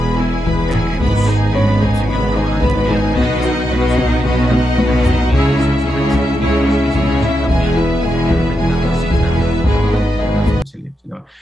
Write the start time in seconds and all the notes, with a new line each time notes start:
Already playing: E1 E2 G#3 E4 G#4 B4 B5
0.18 B3 E4 G#4 G#5
0.45 E1 E2 E3 G#4 B4 B5, taiko
0.73 B3 E4 G#4 G#5, taiko low-mid
1.00 G#1 G#2 G#3 B3 D#4 B4 B5, taiko
1.27 D#4 G#4 G#5
1.53 G#1 G#2 B3 C#4 B4 C#5 B5
1.81 G#3 D#4 G#4 G#5, taiko
2.08 G#1 G#2 B3 D#4 B4 B5
2.34 D#4 G#4 G#5
2.61 G#1 G#2 G#3 B3 B4 B5, taiko
2.89 D#4 G#4 G#5, taiko low-mid
3.15 B1 B2 B3 F#4 B4 D#5, taiko
3.43 D#4 B4 D#5 F#5
3.70 B1 B2 F#4 B4 D#5
3.96 B3 D#4 D#5 F#5, taiko
4.23 B1 B2 F#4 B4 D#5
4.50 D#4 F#4 D#5 F#5, taiko high
4.78 B1 B2 B3 F#4 B4 D#5, taiko high
5.04 D#4 F#4 D#5 F#5, taiko low
5.32 C#2 C#3 G#3 E4 G#4 C#5, taiko
5.59 C#4 E4 E5
5.87 C#2 C#3 E4 G#4 C#5
6.13 C#3 C#4 E4 E5, taiko
6.40 C#2 C#3 G#3 E4 G#4 C#5
6.68 G#3 C#4 E4 E5
6.94 C#2 C#3 E4 G#4 C#5, taiko
7.21 G#3 C#4 E4 E5, taiko low-mid
7.48 E1 E2 E3 G#3 G#4 E5 G#5, taiko
7.76 B3 E4 B4 E5
8.03 E1 E2 G#3 G#4 G#5
8.29 E3 B3 B4 E5, taiko
8.57 E1 E2 G#3 B3 G#4 G#5
8.84 B3 B4 E5
9.11 E1 E2 E3 G#3 G#4 G#5, taiko
9.38 B3 B4 E5, taiko low-mid
9.64 G#1 G#2 G#3 B3 D#4 G#4 B4, taiko
9.92 B3 G#4 B4 D#5
10.19 G#1 G#2 G#3 G#4 B4 D#5
10.46 G#3 B3 B4 D#5, taiko